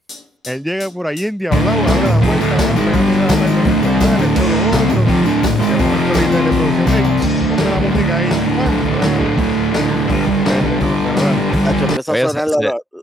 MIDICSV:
0, 0, Header, 1, 4, 480
1, 0, Start_track
1, 0, Key_signature, -1, "minor"
1, 0, Tempo, 357569
1, 118, Time_signature, 4, 2, 24, 8
1, 16067, End_track
2, 0, Start_track
2, 0, Title_t, "Distorted electric guitar"
2, 0, Program_c, 0, 30
2, 2029, Note_on_c, 0, 38, 93
2, 2046, Note_on_c, 0, 45, 105
2, 2053, Note_on_c, 0, 50, 102
2, 2503, Note_off_c, 0, 38, 0
2, 2512, Note_off_c, 0, 45, 0
2, 2514, Note_on_c, 0, 48, 89
2, 2515, Note_off_c, 0, 50, 0
2, 2526, Note_on_c, 0, 55, 93
2, 2544, Note_on_c, 0, 60, 95
2, 2745, Note_off_c, 0, 48, 0
2, 2752, Note_off_c, 0, 55, 0
2, 2756, Note_on_c, 0, 38, 63
2, 2760, Note_off_c, 0, 60, 0
2, 2764, Note_on_c, 0, 45, 67
2, 2945, Note_off_c, 0, 38, 0
2, 2950, Note_off_c, 0, 45, 0
2, 2975, Note_on_c, 0, 41, 93
2, 2989, Note_on_c, 0, 48, 102
2, 2997, Note_on_c, 0, 53, 105
2, 3209, Note_off_c, 0, 41, 0
2, 3214, Note_on_c, 0, 38, 99
2, 3222, Note_off_c, 0, 48, 0
2, 3226, Note_off_c, 0, 53, 0
2, 3227, Note_on_c, 0, 45, 97
2, 3239, Note_on_c, 0, 50, 101
2, 3444, Note_off_c, 0, 38, 0
2, 3449, Note_off_c, 0, 45, 0
2, 3460, Note_on_c, 0, 38, 64
2, 3465, Note_on_c, 0, 45, 75
2, 3467, Note_off_c, 0, 50, 0
2, 3657, Note_off_c, 0, 38, 0
2, 3660, Note_off_c, 0, 45, 0
2, 3701, Note_on_c, 0, 44, 89
2, 3722, Note_on_c, 0, 51, 100
2, 3732, Note_on_c, 0, 56, 112
2, 3938, Note_off_c, 0, 44, 0
2, 3945, Note_on_c, 0, 43, 91
2, 3949, Note_off_c, 0, 51, 0
2, 3953, Note_off_c, 0, 56, 0
2, 3955, Note_on_c, 0, 50, 103
2, 3971, Note_on_c, 0, 55, 111
2, 4408, Note_off_c, 0, 43, 0
2, 4413, Note_on_c, 0, 44, 81
2, 4423, Note_off_c, 0, 50, 0
2, 4429, Note_on_c, 0, 51, 94
2, 4432, Note_off_c, 0, 55, 0
2, 4445, Note_on_c, 0, 56, 96
2, 4890, Note_off_c, 0, 44, 0
2, 4896, Note_on_c, 0, 38, 100
2, 4901, Note_off_c, 0, 51, 0
2, 4908, Note_on_c, 0, 45, 105
2, 4909, Note_off_c, 0, 56, 0
2, 4921, Note_on_c, 0, 50, 95
2, 5117, Note_off_c, 0, 38, 0
2, 5123, Note_on_c, 0, 48, 96
2, 5132, Note_off_c, 0, 45, 0
2, 5138, Note_on_c, 0, 55, 113
2, 5147, Note_off_c, 0, 50, 0
2, 5153, Note_on_c, 0, 60, 94
2, 5605, Note_off_c, 0, 48, 0
2, 5610, Note_on_c, 0, 38, 81
2, 5614, Note_off_c, 0, 55, 0
2, 5619, Note_on_c, 0, 45, 94
2, 5623, Note_off_c, 0, 60, 0
2, 5631, Note_on_c, 0, 50, 107
2, 5824, Note_off_c, 0, 38, 0
2, 5841, Note_on_c, 0, 38, 79
2, 5843, Note_off_c, 0, 45, 0
2, 5857, Note_off_c, 0, 50, 0
2, 5859, Note_on_c, 0, 45, 105
2, 5873, Note_on_c, 0, 50, 111
2, 6327, Note_off_c, 0, 38, 0
2, 6336, Note_off_c, 0, 45, 0
2, 6340, Note_on_c, 0, 48, 86
2, 6343, Note_off_c, 0, 50, 0
2, 6356, Note_on_c, 0, 55, 97
2, 6363, Note_on_c, 0, 60, 98
2, 6572, Note_off_c, 0, 48, 0
2, 6575, Note_off_c, 0, 55, 0
2, 6577, Note_on_c, 0, 38, 64
2, 6580, Note_on_c, 0, 45, 71
2, 6588, Note_off_c, 0, 60, 0
2, 6775, Note_off_c, 0, 38, 0
2, 6776, Note_off_c, 0, 45, 0
2, 6806, Note_on_c, 0, 41, 93
2, 6821, Note_on_c, 0, 48, 90
2, 6836, Note_on_c, 0, 53, 110
2, 7042, Note_off_c, 0, 41, 0
2, 7047, Note_on_c, 0, 38, 101
2, 7050, Note_off_c, 0, 48, 0
2, 7056, Note_on_c, 0, 45, 107
2, 7064, Note_off_c, 0, 53, 0
2, 7069, Note_on_c, 0, 50, 107
2, 7267, Note_off_c, 0, 38, 0
2, 7274, Note_off_c, 0, 45, 0
2, 7283, Note_on_c, 0, 38, 62
2, 7290, Note_on_c, 0, 45, 75
2, 7301, Note_off_c, 0, 50, 0
2, 7487, Note_off_c, 0, 38, 0
2, 7491, Note_off_c, 0, 45, 0
2, 7508, Note_on_c, 0, 44, 77
2, 7526, Note_on_c, 0, 51, 83
2, 7539, Note_on_c, 0, 56, 96
2, 7754, Note_off_c, 0, 44, 0
2, 7760, Note_on_c, 0, 41, 98
2, 7770, Note_off_c, 0, 51, 0
2, 7776, Note_on_c, 0, 48, 115
2, 7777, Note_off_c, 0, 56, 0
2, 7785, Note_on_c, 0, 53, 104
2, 9197, Note_off_c, 0, 48, 0
2, 9208, Note_off_c, 0, 41, 0
2, 9213, Note_on_c, 0, 48, 99
2, 9221, Note_off_c, 0, 53, 0
2, 9222, Note_on_c, 0, 55, 99
2, 9241, Note_on_c, 0, 60, 107
2, 9676, Note_off_c, 0, 48, 0
2, 9682, Note_on_c, 0, 38, 78
2, 9700, Note_off_c, 0, 55, 0
2, 9709, Note_off_c, 0, 60, 0
2, 9718, Note_on_c, 0, 45, 92
2, 9748, Note_on_c, 0, 50, 94
2, 9925, Note_off_c, 0, 50, 0
2, 9930, Note_on_c, 0, 50, 70
2, 9976, Note_off_c, 0, 45, 0
2, 9992, Note_on_c, 0, 45, 54
2, 10150, Note_off_c, 0, 38, 0
2, 10156, Note_on_c, 0, 38, 70
2, 10172, Note_off_c, 0, 45, 0
2, 10189, Note_on_c, 0, 45, 69
2, 10211, Note_off_c, 0, 50, 0
2, 10216, Note_on_c, 0, 50, 76
2, 10398, Note_off_c, 0, 50, 0
2, 10403, Note_on_c, 0, 50, 63
2, 10455, Note_off_c, 0, 45, 0
2, 10471, Note_on_c, 0, 45, 55
2, 10628, Note_off_c, 0, 38, 0
2, 10633, Note_on_c, 0, 38, 87
2, 10654, Note_off_c, 0, 45, 0
2, 10670, Note_on_c, 0, 45, 87
2, 10682, Note_off_c, 0, 50, 0
2, 10698, Note_on_c, 0, 50, 89
2, 11102, Note_off_c, 0, 38, 0
2, 11118, Note_on_c, 0, 38, 66
2, 11143, Note_off_c, 0, 45, 0
2, 11159, Note_on_c, 0, 45, 80
2, 11168, Note_off_c, 0, 50, 0
2, 11184, Note_on_c, 0, 50, 75
2, 11339, Note_off_c, 0, 50, 0
2, 11355, Note_on_c, 0, 50, 69
2, 11404, Note_off_c, 0, 45, 0
2, 11420, Note_on_c, 0, 45, 56
2, 11577, Note_off_c, 0, 38, 0
2, 11593, Note_on_c, 0, 38, 85
2, 11618, Note_off_c, 0, 45, 0
2, 11634, Note_on_c, 0, 45, 84
2, 11646, Note_off_c, 0, 50, 0
2, 11662, Note_on_c, 0, 50, 104
2, 11826, Note_off_c, 0, 50, 0
2, 11842, Note_on_c, 0, 50, 64
2, 11890, Note_off_c, 0, 45, 0
2, 11906, Note_on_c, 0, 45, 55
2, 12075, Note_off_c, 0, 38, 0
2, 12091, Note_on_c, 0, 38, 63
2, 12114, Note_off_c, 0, 45, 0
2, 12130, Note_on_c, 0, 45, 79
2, 12136, Note_off_c, 0, 50, 0
2, 12152, Note_on_c, 0, 50, 80
2, 12314, Note_off_c, 0, 50, 0
2, 12330, Note_on_c, 0, 50, 63
2, 12380, Note_off_c, 0, 45, 0
2, 12396, Note_on_c, 0, 45, 59
2, 12541, Note_off_c, 0, 38, 0
2, 12558, Note_on_c, 0, 38, 85
2, 12571, Note_off_c, 0, 45, 0
2, 12587, Note_on_c, 0, 45, 105
2, 12601, Note_off_c, 0, 50, 0
2, 12617, Note_on_c, 0, 50, 101
2, 13036, Note_off_c, 0, 38, 0
2, 13052, Note_on_c, 0, 38, 66
2, 13075, Note_off_c, 0, 45, 0
2, 13091, Note_on_c, 0, 45, 72
2, 13098, Note_off_c, 0, 50, 0
2, 13114, Note_on_c, 0, 50, 93
2, 13272, Note_off_c, 0, 50, 0
2, 13289, Note_on_c, 0, 50, 69
2, 13347, Note_off_c, 0, 45, 0
2, 13364, Note_on_c, 0, 45, 58
2, 13521, Note_off_c, 0, 38, 0
2, 13526, Note_on_c, 0, 43, 99
2, 13529, Note_off_c, 0, 50, 0
2, 13555, Note_off_c, 0, 45, 0
2, 13561, Note_on_c, 0, 50, 96
2, 13593, Note_on_c, 0, 55, 111
2, 13768, Note_off_c, 0, 55, 0
2, 13773, Note_on_c, 0, 55, 76
2, 13822, Note_off_c, 0, 50, 0
2, 13838, Note_on_c, 0, 50, 60
2, 13999, Note_off_c, 0, 43, 0
2, 14004, Note_on_c, 0, 43, 62
2, 14029, Note_off_c, 0, 50, 0
2, 14045, Note_on_c, 0, 50, 68
2, 14063, Note_off_c, 0, 55, 0
2, 14069, Note_on_c, 0, 55, 76
2, 14239, Note_off_c, 0, 55, 0
2, 14245, Note_on_c, 0, 55, 64
2, 14291, Note_off_c, 0, 50, 0
2, 14307, Note_on_c, 0, 50, 55
2, 14473, Note_off_c, 0, 43, 0
2, 14478, Note_on_c, 0, 43, 84
2, 14502, Note_off_c, 0, 50, 0
2, 14518, Note_on_c, 0, 50, 102
2, 14535, Note_off_c, 0, 55, 0
2, 14551, Note_on_c, 0, 55, 102
2, 14946, Note_off_c, 0, 43, 0
2, 14962, Note_on_c, 0, 43, 71
2, 14983, Note_off_c, 0, 50, 0
2, 14999, Note_on_c, 0, 50, 67
2, 15014, Note_off_c, 0, 55, 0
2, 15030, Note_on_c, 0, 55, 83
2, 15179, Note_off_c, 0, 55, 0
2, 15195, Note_on_c, 0, 55, 59
2, 15249, Note_off_c, 0, 50, 0
2, 15265, Note_on_c, 0, 50, 54
2, 15429, Note_off_c, 0, 43, 0
2, 15446, Note_on_c, 0, 43, 78
2, 15468, Note_off_c, 0, 50, 0
2, 15485, Note_on_c, 0, 50, 97
2, 15499, Note_off_c, 0, 55, 0
2, 15515, Note_on_c, 0, 55, 98
2, 15675, Note_off_c, 0, 55, 0
2, 15691, Note_on_c, 0, 55, 75
2, 15737, Note_off_c, 0, 50, 0
2, 15753, Note_on_c, 0, 50, 57
2, 15903, Note_off_c, 0, 43, 0
2, 15919, Note_on_c, 0, 43, 74
2, 15946, Note_off_c, 0, 50, 0
2, 15962, Note_on_c, 0, 50, 80
2, 15975, Note_off_c, 0, 55, 0
2, 15991, Note_on_c, 0, 55, 68
2, 16067, Note_off_c, 0, 43, 0
2, 16067, Note_off_c, 0, 50, 0
2, 16067, Note_off_c, 0, 55, 0
2, 16067, End_track
3, 0, Start_track
3, 0, Title_t, "Picked electric bass"
3, 0, Program_c, 1, 34
3, 2039, Note_on_c, 1, 26, 95
3, 2482, Note_off_c, 1, 26, 0
3, 2514, Note_on_c, 1, 36, 104
3, 2736, Note_off_c, 1, 36, 0
3, 2757, Note_on_c, 1, 26, 88
3, 2977, Note_off_c, 1, 26, 0
3, 2992, Note_on_c, 1, 29, 94
3, 3215, Note_off_c, 1, 29, 0
3, 3235, Note_on_c, 1, 26, 96
3, 3456, Note_off_c, 1, 26, 0
3, 3465, Note_on_c, 1, 26, 87
3, 3690, Note_off_c, 1, 26, 0
3, 3715, Note_on_c, 1, 32, 101
3, 3936, Note_off_c, 1, 32, 0
3, 3941, Note_on_c, 1, 31, 108
3, 4391, Note_off_c, 1, 31, 0
3, 4419, Note_on_c, 1, 32, 99
3, 4870, Note_off_c, 1, 32, 0
3, 4902, Note_on_c, 1, 26, 105
3, 5128, Note_off_c, 1, 26, 0
3, 5148, Note_on_c, 1, 36, 96
3, 5594, Note_off_c, 1, 36, 0
3, 5614, Note_on_c, 1, 26, 91
3, 5844, Note_off_c, 1, 26, 0
3, 5856, Note_on_c, 1, 26, 106
3, 6308, Note_off_c, 1, 26, 0
3, 6346, Note_on_c, 1, 36, 95
3, 6570, Note_off_c, 1, 36, 0
3, 6588, Note_on_c, 1, 26, 86
3, 6811, Note_off_c, 1, 26, 0
3, 6818, Note_on_c, 1, 29, 97
3, 7046, Note_off_c, 1, 29, 0
3, 7058, Note_on_c, 1, 26, 94
3, 7286, Note_off_c, 1, 26, 0
3, 7294, Note_on_c, 1, 26, 98
3, 7524, Note_off_c, 1, 26, 0
3, 7534, Note_on_c, 1, 32, 88
3, 7764, Note_off_c, 1, 32, 0
3, 7778, Note_on_c, 1, 29, 106
3, 9171, Note_off_c, 1, 29, 0
3, 9219, Note_on_c, 1, 36, 98
3, 9671, Note_off_c, 1, 36, 0
3, 9695, Note_on_c, 1, 26, 103
3, 9862, Note_off_c, 1, 26, 0
3, 9940, Note_on_c, 1, 26, 88
3, 10106, Note_off_c, 1, 26, 0
3, 10190, Note_on_c, 1, 26, 92
3, 10352, Note_off_c, 1, 26, 0
3, 10422, Note_on_c, 1, 26, 79
3, 10587, Note_off_c, 1, 26, 0
3, 10666, Note_on_c, 1, 26, 91
3, 10830, Note_off_c, 1, 26, 0
3, 10885, Note_on_c, 1, 33, 89
3, 11056, Note_off_c, 1, 33, 0
3, 11137, Note_on_c, 1, 26, 90
3, 11305, Note_off_c, 1, 26, 0
3, 11383, Note_on_c, 1, 26, 77
3, 11548, Note_off_c, 1, 26, 0
3, 11622, Note_on_c, 1, 26, 95
3, 11788, Note_off_c, 1, 26, 0
3, 11859, Note_on_c, 1, 26, 95
3, 12026, Note_off_c, 1, 26, 0
3, 12112, Note_on_c, 1, 26, 96
3, 12436, Note_off_c, 1, 26, 0
3, 12587, Note_on_c, 1, 26, 87
3, 12752, Note_off_c, 1, 26, 0
3, 12833, Note_on_c, 1, 26, 79
3, 12996, Note_off_c, 1, 26, 0
3, 13072, Note_on_c, 1, 26, 92
3, 13235, Note_off_c, 1, 26, 0
3, 13317, Note_on_c, 1, 26, 84
3, 13479, Note_off_c, 1, 26, 0
3, 13549, Note_on_c, 1, 31, 100
3, 13714, Note_off_c, 1, 31, 0
3, 13789, Note_on_c, 1, 31, 86
3, 13953, Note_off_c, 1, 31, 0
3, 14030, Note_on_c, 1, 31, 93
3, 14194, Note_off_c, 1, 31, 0
3, 14268, Note_on_c, 1, 31, 87
3, 14433, Note_off_c, 1, 31, 0
3, 14507, Note_on_c, 1, 31, 99
3, 14672, Note_off_c, 1, 31, 0
3, 14765, Note_on_c, 1, 38, 80
3, 14924, Note_off_c, 1, 38, 0
3, 15005, Note_on_c, 1, 31, 90
3, 15164, Note_off_c, 1, 31, 0
3, 15237, Note_on_c, 1, 31, 87
3, 15398, Note_off_c, 1, 31, 0
3, 15476, Note_on_c, 1, 31, 97
3, 15637, Note_off_c, 1, 31, 0
3, 15712, Note_on_c, 1, 31, 91
3, 15875, Note_off_c, 1, 31, 0
3, 15955, Note_on_c, 1, 31, 89
3, 16067, Note_off_c, 1, 31, 0
3, 16067, End_track
4, 0, Start_track
4, 0, Title_t, "Drums"
4, 122, Note_on_c, 9, 42, 68
4, 256, Note_off_c, 9, 42, 0
4, 596, Note_on_c, 9, 42, 65
4, 731, Note_off_c, 9, 42, 0
4, 1076, Note_on_c, 9, 42, 59
4, 1210, Note_off_c, 9, 42, 0
4, 1563, Note_on_c, 9, 42, 60
4, 1697, Note_off_c, 9, 42, 0
4, 2038, Note_on_c, 9, 46, 61
4, 2039, Note_on_c, 9, 54, 64
4, 2042, Note_on_c, 9, 36, 115
4, 2172, Note_off_c, 9, 46, 0
4, 2173, Note_off_c, 9, 54, 0
4, 2176, Note_off_c, 9, 36, 0
4, 2280, Note_on_c, 9, 54, 28
4, 2414, Note_off_c, 9, 54, 0
4, 2513, Note_on_c, 9, 54, 88
4, 2518, Note_on_c, 9, 36, 110
4, 2520, Note_on_c, 9, 46, 58
4, 2525, Note_on_c, 9, 38, 109
4, 2647, Note_off_c, 9, 54, 0
4, 2653, Note_off_c, 9, 36, 0
4, 2654, Note_off_c, 9, 46, 0
4, 2660, Note_off_c, 9, 38, 0
4, 2759, Note_on_c, 9, 54, 81
4, 2894, Note_off_c, 9, 54, 0
4, 2996, Note_on_c, 9, 46, 63
4, 2998, Note_on_c, 9, 36, 102
4, 3130, Note_off_c, 9, 46, 0
4, 3132, Note_off_c, 9, 36, 0
4, 3232, Note_on_c, 9, 54, 75
4, 3366, Note_off_c, 9, 54, 0
4, 3470, Note_on_c, 9, 46, 61
4, 3471, Note_on_c, 9, 36, 116
4, 3476, Note_on_c, 9, 38, 125
4, 3481, Note_on_c, 9, 54, 91
4, 3605, Note_off_c, 9, 36, 0
4, 3605, Note_off_c, 9, 46, 0
4, 3610, Note_off_c, 9, 38, 0
4, 3615, Note_off_c, 9, 54, 0
4, 3707, Note_on_c, 9, 54, 80
4, 3841, Note_off_c, 9, 54, 0
4, 3936, Note_on_c, 9, 46, 69
4, 3947, Note_on_c, 9, 36, 120
4, 3951, Note_on_c, 9, 54, 70
4, 4071, Note_off_c, 9, 46, 0
4, 4082, Note_off_c, 9, 36, 0
4, 4086, Note_off_c, 9, 54, 0
4, 4193, Note_on_c, 9, 54, 28
4, 4327, Note_off_c, 9, 54, 0
4, 4415, Note_on_c, 9, 54, 103
4, 4420, Note_on_c, 9, 46, 63
4, 4424, Note_on_c, 9, 36, 99
4, 4426, Note_on_c, 9, 38, 122
4, 4549, Note_off_c, 9, 54, 0
4, 4555, Note_off_c, 9, 46, 0
4, 4558, Note_off_c, 9, 36, 0
4, 4560, Note_off_c, 9, 38, 0
4, 4658, Note_on_c, 9, 54, 85
4, 4792, Note_off_c, 9, 54, 0
4, 4898, Note_on_c, 9, 46, 50
4, 4904, Note_on_c, 9, 36, 110
4, 5033, Note_off_c, 9, 46, 0
4, 5039, Note_off_c, 9, 36, 0
4, 5136, Note_on_c, 9, 54, 74
4, 5271, Note_off_c, 9, 54, 0
4, 5374, Note_on_c, 9, 54, 100
4, 5379, Note_on_c, 9, 46, 59
4, 5381, Note_on_c, 9, 36, 115
4, 5385, Note_on_c, 9, 38, 109
4, 5508, Note_off_c, 9, 54, 0
4, 5513, Note_off_c, 9, 46, 0
4, 5515, Note_off_c, 9, 36, 0
4, 5519, Note_off_c, 9, 38, 0
4, 5624, Note_on_c, 9, 54, 78
4, 5758, Note_off_c, 9, 54, 0
4, 5851, Note_on_c, 9, 49, 110
4, 5861, Note_on_c, 9, 36, 126
4, 5874, Note_on_c, 9, 54, 73
4, 5985, Note_off_c, 9, 49, 0
4, 5996, Note_off_c, 9, 36, 0
4, 6008, Note_off_c, 9, 54, 0
4, 6128, Note_on_c, 9, 54, 26
4, 6262, Note_off_c, 9, 54, 0
4, 6340, Note_on_c, 9, 46, 54
4, 6343, Note_on_c, 9, 36, 114
4, 6346, Note_on_c, 9, 38, 105
4, 6352, Note_on_c, 9, 54, 91
4, 6475, Note_off_c, 9, 46, 0
4, 6478, Note_off_c, 9, 36, 0
4, 6480, Note_off_c, 9, 38, 0
4, 6486, Note_off_c, 9, 54, 0
4, 6573, Note_on_c, 9, 54, 84
4, 6707, Note_off_c, 9, 54, 0
4, 6823, Note_on_c, 9, 36, 107
4, 6825, Note_on_c, 9, 46, 58
4, 6958, Note_off_c, 9, 36, 0
4, 6959, Note_off_c, 9, 46, 0
4, 7057, Note_on_c, 9, 54, 82
4, 7191, Note_off_c, 9, 54, 0
4, 7293, Note_on_c, 9, 54, 102
4, 7299, Note_on_c, 9, 46, 70
4, 7303, Note_on_c, 9, 36, 115
4, 7305, Note_on_c, 9, 38, 116
4, 7427, Note_off_c, 9, 54, 0
4, 7433, Note_off_c, 9, 46, 0
4, 7437, Note_off_c, 9, 36, 0
4, 7439, Note_off_c, 9, 38, 0
4, 7545, Note_on_c, 9, 54, 79
4, 7679, Note_off_c, 9, 54, 0
4, 7774, Note_on_c, 9, 46, 71
4, 7774, Note_on_c, 9, 54, 75
4, 7780, Note_on_c, 9, 36, 116
4, 7908, Note_off_c, 9, 46, 0
4, 7908, Note_off_c, 9, 54, 0
4, 7914, Note_off_c, 9, 36, 0
4, 8240, Note_on_c, 9, 54, 99
4, 8249, Note_on_c, 9, 46, 56
4, 8255, Note_on_c, 9, 38, 109
4, 8260, Note_on_c, 9, 36, 104
4, 8375, Note_off_c, 9, 54, 0
4, 8384, Note_off_c, 9, 46, 0
4, 8389, Note_off_c, 9, 38, 0
4, 8394, Note_off_c, 9, 36, 0
4, 8481, Note_on_c, 9, 54, 84
4, 8615, Note_off_c, 9, 54, 0
4, 8734, Note_on_c, 9, 54, 31
4, 8746, Note_on_c, 9, 36, 101
4, 8748, Note_on_c, 9, 46, 55
4, 8869, Note_off_c, 9, 54, 0
4, 8880, Note_off_c, 9, 36, 0
4, 8883, Note_off_c, 9, 46, 0
4, 9220, Note_on_c, 9, 54, 102
4, 9221, Note_on_c, 9, 38, 63
4, 9224, Note_on_c, 9, 36, 116
4, 9354, Note_off_c, 9, 54, 0
4, 9356, Note_off_c, 9, 38, 0
4, 9358, Note_off_c, 9, 36, 0
4, 9456, Note_on_c, 9, 54, 65
4, 9458, Note_on_c, 9, 43, 90
4, 9590, Note_off_c, 9, 54, 0
4, 9592, Note_off_c, 9, 43, 0
4, 9692, Note_on_c, 9, 57, 104
4, 9702, Note_on_c, 9, 36, 114
4, 9827, Note_off_c, 9, 57, 0
4, 9836, Note_off_c, 9, 36, 0
4, 9942, Note_on_c, 9, 36, 73
4, 10076, Note_off_c, 9, 36, 0
4, 10170, Note_on_c, 9, 46, 53
4, 10176, Note_on_c, 9, 38, 112
4, 10304, Note_off_c, 9, 46, 0
4, 10310, Note_off_c, 9, 38, 0
4, 10422, Note_on_c, 9, 36, 76
4, 10556, Note_off_c, 9, 36, 0
4, 10667, Note_on_c, 9, 36, 98
4, 10667, Note_on_c, 9, 46, 48
4, 10801, Note_off_c, 9, 36, 0
4, 10802, Note_off_c, 9, 46, 0
4, 11149, Note_on_c, 9, 46, 60
4, 11154, Note_on_c, 9, 38, 106
4, 11283, Note_off_c, 9, 46, 0
4, 11288, Note_off_c, 9, 38, 0
4, 11624, Note_on_c, 9, 46, 58
4, 11625, Note_on_c, 9, 36, 124
4, 11758, Note_off_c, 9, 46, 0
4, 11759, Note_off_c, 9, 36, 0
4, 11865, Note_on_c, 9, 36, 77
4, 12000, Note_off_c, 9, 36, 0
4, 12104, Note_on_c, 9, 46, 47
4, 12109, Note_on_c, 9, 38, 98
4, 12238, Note_off_c, 9, 46, 0
4, 12243, Note_off_c, 9, 38, 0
4, 12351, Note_on_c, 9, 36, 74
4, 12485, Note_off_c, 9, 36, 0
4, 12589, Note_on_c, 9, 36, 107
4, 12594, Note_on_c, 9, 46, 50
4, 12724, Note_off_c, 9, 36, 0
4, 12728, Note_off_c, 9, 46, 0
4, 13075, Note_on_c, 9, 46, 54
4, 13081, Note_on_c, 9, 38, 106
4, 13210, Note_off_c, 9, 46, 0
4, 13215, Note_off_c, 9, 38, 0
4, 13549, Note_on_c, 9, 46, 55
4, 13552, Note_on_c, 9, 36, 127
4, 13683, Note_off_c, 9, 46, 0
4, 13686, Note_off_c, 9, 36, 0
4, 13794, Note_on_c, 9, 36, 79
4, 13928, Note_off_c, 9, 36, 0
4, 14037, Note_on_c, 9, 46, 50
4, 14042, Note_on_c, 9, 38, 106
4, 14171, Note_off_c, 9, 46, 0
4, 14176, Note_off_c, 9, 38, 0
4, 14273, Note_on_c, 9, 36, 76
4, 14407, Note_off_c, 9, 36, 0
4, 14503, Note_on_c, 9, 46, 51
4, 14513, Note_on_c, 9, 36, 91
4, 14637, Note_off_c, 9, 46, 0
4, 14647, Note_off_c, 9, 36, 0
4, 14988, Note_on_c, 9, 46, 58
4, 14993, Note_on_c, 9, 38, 114
4, 15122, Note_off_c, 9, 46, 0
4, 15127, Note_off_c, 9, 38, 0
4, 15476, Note_on_c, 9, 36, 106
4, 15479, Note_on_c, 9, 46, 62
4, 15611, Note_off_c, 9, 36, 0
4, 15614, Note_off_c, 9, 46, 0
4, 15715, Note_on_c, 9, 36, 75
4, 15850, Note_off_c, 9, 36, 0
4, 15954, Note_on_c, 9, 46, 52
4, 15959, Note_on_c, 9, 38, 100
4, 16067, Note_off_c, 9, 38, 0
4, 16067, Note_off_c, 9, 46, 0
4, 16067, End_track
0, 0, End_of_file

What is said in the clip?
Él llega por ahí en Diablao, abre la puerta, pan, pega a mirar a par de gente mal, esto, lo otro. De momento le dice a la producción, hey, ponme la música ahí, pan, suena la música. Y con la música esa, yo no, pero dale. Nacho, empieza Oye, a se- sonar se- la,